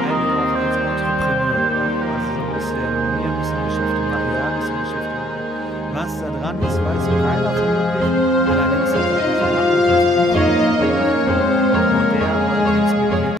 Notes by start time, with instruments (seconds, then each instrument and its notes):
Already playing: cello section D#2, harp D#3 G3 D#4 A#4, viola section C4, violin section G4, oboe A#4
0.08 viola section D#3, oboe D#5
0.56 viola section G3, violin section G4, oboe C5
1.52 viola section G3 A#3, violin section D#4 G4
2.02 viola section F3, oboe A#4
2.35 harp D#3
2.44 harp D#4
2.48 cello section D#2, harp G#5
2.52 viola section D#3 G#3, violin section D#4 G#4, oboe C5
6.43 harp F3
6.52 harp C4
6.57 double bass section F2, french horn section G#3, harp F4, violin section G#4
6.61 timpani F2, cello section C3, flute section G#4, violin section G#4, viola section G#4 C5, clarinet C5, oboe F5
7.08 double bass section F2, viola section G#4 C5
7.55 double bass section F2, cello section F3, viola section G#4 C5
8.00 double bass section F2, french horn section C4, viola section G#4 C5, violin section C5, flute section C5
8.47 double bass section F2, cello section G#3, viola section G#4 C5
8.70 french horn section C#4, flute section C#5, violin section C#5
8.94 double bass section F2, french horn section F4, viola section G#4 C5, violin section F5, flute section F5
9.18 french horn section D#4, flute section D#5, violin section D#5
9.40 double bass section F2, cello section G3, french horn section F4, viola section F4 C5, flute section F5, violin section F5
9.88 double bass section F2, cello section F3, viola section G#4 C5
10.17 harp F3
10.22 harp G#3
10.27 harp C#4
10.31 double bass section F2, cello section A#3, french horn section D#4, harp F4, viola section G#4 C#5, flute section D#5, violin section D#5
10.35 clarinet C#5, oboe F5
10.80 double bass section F2, french horn section C#4, viola section G#4 C#5, flute section C#5, violin section C#5
11.26 double bass section F2, cello section G#3, french horn section C4, viola section C#4 G#4, flute section C5, violin section C5
11.72 double bass section F2, french horn section A#3, viola section G#4 C#5, flute section A#4, violin section A#4
12.19 double bass section F2, french horn section G#3, violin section G#4, flute section G#4, viola section G#4 C#5
12.66 double bass section F2, viola section G#4 C#5
13.11 double bass section F2, viola section G#4 C#5